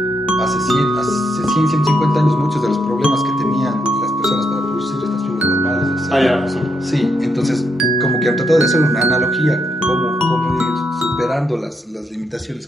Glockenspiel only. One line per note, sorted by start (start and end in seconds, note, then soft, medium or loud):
0.00 0.31 F#6 medium
0.29 0.46 C#6 medium
0.70 1.50 D#6 medium
1.48 1.88 C#6 medium
1.87 2.71 B5 medium
3.04 3.85 C#6 medium
3.86 4.03 C#6 medium
4.24 5.46 E6 medium
5.41 7.37 F#6 medium
7.80 8.63 G#6 medium
8.61 9.00 F#6 medium
9.02 9.84 F#6 medium
9.82 10.19 C#6 medium
10.21 10.62 B5 medium
10.60 10.78 E6 medium
11.01 11.33 E6 medium